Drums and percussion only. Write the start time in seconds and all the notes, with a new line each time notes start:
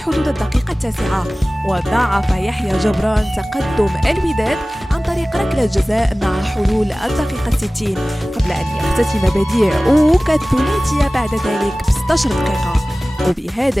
0.12 closed hi-hat
0.38 closed hi-hat
0.54 kick, cross-stick, closed hi-hat
0.81 closed hi-hat
0.98 open hi-hat
1.25 closed hi-hat
1.42 kick, closed hi-hat
1.69 closed hi-hat
1.85 closed hi-hat
2.12 closed hi-hat
2.29 kick, cross-stick, closed hi-hat
2.56 closed hi-hat
2.74 closed hi-hat
3.00 closed hi-hat
3.16 kick, closed hi-hat
3.43 closed hi-hat
3.60 closed hi-hat
3.87 closed hi-hat
4.03 kick, cross-stick, closed hi-hat
4.29 closed hi-hat
4.46 open hi-hat
4.74 closed hi-hat
4.91 kick, closed hi-hat
5.18 closed hi-hat
5.35 closed hi-hat
5.62 closed hi-hat
5.78 kick, cross-stick, closed hi-hat
6.05 kick, closed hi-hat
6.22 closed hi-hat
6.49 closed hi-hat
6.65 kick, closed hi-hat
6.92 closed hi-hat
7.09 closed hi-hat
7.36 closed hi-hat
7.52 kick, cross-stick, closed hi-hat
7.79 closed hi-hat
7.96 open hi-hat
8.22 closed hi-hat
8.39 kick, crash
8.66 closed hi-hat
8.83 closed hi-hat
9.10 closed hi-hat
9.27 kick, cross-stick, closed hi-hat
9.53 closed hi-hat
9.71 closed hi-hat
9.97 closed hi-hat
10.14 kick, closed hi-hat
10.40 cross-stick, closed hi-hat
10.57 closed hi-hat
10.85 closed hi-hat
11.00 kick, cross-stick, closed hi-hat
11.27 closed hi-hat
11.44 open hi-hat
11.71 closed hi-hat
11.88 kick, closed hi-hat
12.15 closed hi-hat
12.31 closed hi-hat
12.58 closed hi-hat
12.75 kick, cross-stick, closed hi-hat
13.02 closed hi-hat
13.19 closed hi-hat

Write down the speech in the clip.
حدود الدقيقة التاسعة. وضاعف يحيى جبران تقدم الوداد عن طريق ركلة جزاء مع حلول الدقيقة 60 قبل أن يختتم بديع أوك الثلاثية بعد ذلك ب 16 دقيقة. وبهذا